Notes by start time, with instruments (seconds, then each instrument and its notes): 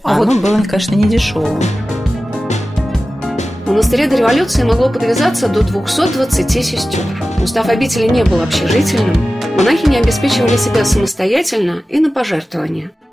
0.29 snare
0.44 snare
0.58 high tom
0.73 high tom
0.88 mid tom
1.03 floor tom
1.17 cello G#2, grand piano G#2, tonewheel organ D#3 G#3 C4 G#4, kick, closed hi-hat
1.45 cello G2, grand piano C4 D#4 G#4 D#5, closed hi-hat
1.61 cello G#2, snare, closed hi-hat
1.88 cello C3, grand piano C4 D#4 G#4 A#4, snare, closed hi-hat
2.06 cello A#2, kick, closed hi-hat
2.33 grand piano C4 D#4 G#4 C5, closed hi-hat
2.50 cello G#2, snare, closed hi-hat
2.76 cello C2, grand piano C4 D#4 G#4 D#5, kick, closed hi-hat
2.94 cello C#2, grand piano C#3, tonewheel organ F3 C#4, kick, closed hi-hat
3.21 cello D#2, grand piano C#4 F4 G#4 F5, closed hi-hat
3.38 cello F2, snare, closed hi-hat
3.66 grand piano C#4 F4 G#4 F5, closed hi-hat
3.83 cello D#2, kick, closed hi-hat
4.10 grand piano C#4 F4 G#4 C#5, closed hi-hat
4.27 cello C#2, snare, closed hi-hat
4.54 cello A2, grand piano C#4 F4 G#4 D#5, kick, closed hi-hat
4.72 cello A#2, grand piano A#2, tonewheel organ A#3 A#4, kick, closed hi-hat
4.99 cello C3, grand piano C#4 F4 A#4 F5, closed hi-hat
5.16 cello A#2, snare, closed hi-hat
5.43 cello G2, grand piano C#4 F4 A#4 F5, closed hi-hat
5.54 snare
5.61 cello G#2, kick, closed hi-hat
5.87 grand piano C#4 F4 A#4 F5, closed hi-hat
6.05 cello A#2, snare, closed hi-hat
6.32 cello C#3, grand piano C#4 F4 A#4 D#5, kick, closed hi-hat
6.49 cello D#2, grand piano D#3, tonewheel organ D#3 G3 G4, kick, closed hi-hat
6.76 cello F2, grand piano D#4 G4 A#4 G5, closed hi-hat
6.93 cello G2, snare, closed hi-hat
7.20 cello F2, grand piano D#4 G4 A#4 G5, snare, closed hi-hat
7.30 snare
7.38 cello D#2, kick, snare
7.64 grand piano D#4 G4 A#4 G5, high tom
7.73 high tom
7.82 cello F2, mid tom
7.95 mid tom
8.09 cello D2, grand piano D#4 G4 A#4 C#5, floor tom
8.17 floor tom
8.26 cello D#2, grand piano D#3, tonewheel organ G#3 C#5 D#5 A#5, kick, crash
8.53 cello F2, grand piano A#3 C#4 D#4 G#4 C#5, clap, ride
8.70 cello G2, saxophone section A#3 C#4 G4, snare, ride
8.98 cello G#2, grand piano A#3 C#4 D#4 G#4 C#5, clap, ride
9.14 cello A#2, saxophone section C#4 G#4, kick, ride
9.41 grand piano A#3 C#4 D#4 G#4 A#4, clap, ride
9.58 cello F3, snare, ride
9.85 grand piano A#3 C#4 D#4 G#4 C#5, saxophone section F4, kick, clap, ride
10.03 grand piano G#2, cello G#2, saxophone section C4 D#4 G4, tonewheel organ D#5 G5 C6, kick, ride
10.30 cello A#2, grand piano G#3 C4 D#4 G4 C5, clap, ride
10.47 cello G#2, saxophone section C4 D#4 G#4, snare, ride
10.75 cello C3, grand piano G#3 C4 D#4 G4 A#4, snare, clap, ride
10.92 cello A#2, saxophone section D#4 G4 C5, kick, ride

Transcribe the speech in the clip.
А, а оно вот... было, конечно, не дешевым. В монастыре до революции могло подвязаться до 220 сестер. Устав обители не был общежительным, монахини обеспечивали себя самостоятельно и на пожертвования.